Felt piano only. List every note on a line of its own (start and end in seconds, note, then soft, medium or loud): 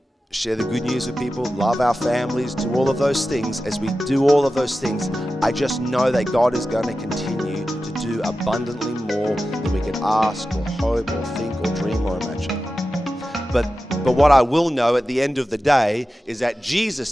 0.58 1.98 D#3 medium
0.58 1.98 G#3 medium
0.58 1.99 C#4 medium
0.58 1.99 F#4 medium
0.58 2.00 A#4 medium
2.00 2.55 D#3 medium
2.00 2.55 G#3 medium
2.00 2.55 C#4 medium
2.00 2.56 F#4 medium
2.00 2.56 B4 medium
2.57 2.83 D#3 medium
2.57 2.83 G#3 medium
2.57 2.84 C#4 medium
2.57 2.84 F#4 medium
2.57 2.84 A#4 loud
2.84 4.81 D#3 medium
2.84 4.81 G#3 medium
2.84 4.82 C#4 medium
2.84 4.83 F#4 medium
2.88 4.83 A#4 medium
4.83 5.09 D#3 medium
4.83 5.10 G#3 medium
4.83 5.10 C#4 medium
4.83 5.11 F#4 medium
4.83 5.11 A#4 medium
5.10 6.50 D#3 medium
5.10 6.51 G#3 medium
5.10 6.52 C#4 medium
5.10 6.52 F#4 medium
5.15 6.53 A#4 medium
6.53 7.07 D#3 medium
6.53 7.08 G#3 medium
6.53 7.08 C#4 medium
6.53 7.08 F#4 medium
6.53 7.09 B4 medium
7.09 7.35 D#3 medium
7.09 7.36 G#3 medium
7.09 7.36 C#4 medium
7.09 7.36 F#4 medium
7.09 7.37 A#4 medium
7.37 9.21 D#3 medium
7.37 9.21 G#3 medium
7.37 9.22 C#4 medium
7.37 9.22 F#4 medium
7.37 9.23 A#4 medium
9.24 9.62 D#3 medium
9.24 9.63 G#3 medium
9.24 9.63 C#4 medium
9.24 9.63 F#4 medium
9.24 9.64 G#4 medium
9.63 11.03 D#3 medium
9.63 11.04 G#3 medium
9.63 11.04 C#4 medium
9.63 11.05 F#4 medium
9.63 11.05 A#4 medium
11.06 11.61 D#3 medium
11.06 11.61 G#3 medium
11.06 11.61 C#4 medium
11.06 11.62 F#4 medium
11.06 11.62 C#5 medium
11.64 11.89 D#3 medium
11.64 11.89 G#3 medium
11.64 11.90 C#4 medium
11.64 11.90 F#4 medium
11.64 11.90 A#4 loud
11.90 13.87 D#3 medium
11.90 13.87 G#3 medium
11.90 13.88 C#4 medium
11.90 13.88 F#4 medium
11.95 13.89 A#4 medium
13.90 14.16 D#3 medium
13.90 14.16 G#3 medium
13.90 14.16 C#4 medium
13.90 14.16 F#4 medium
13.90 14.16 A#4 medium
14.17 14.41 D#3 medium
14.17 14.41 G#3 medium
14.17 14.41 C#4 medium
14.17 14.41 F#4 medium
14.21 14.41 B4 medium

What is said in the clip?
share the good news with people, love our families, do all of those things. As we do all of those things, I just know that God is going to continue to do abundantly more than we could ask or hope or think or dream or imagine. But, but what I will know at the end of the day is that Jesus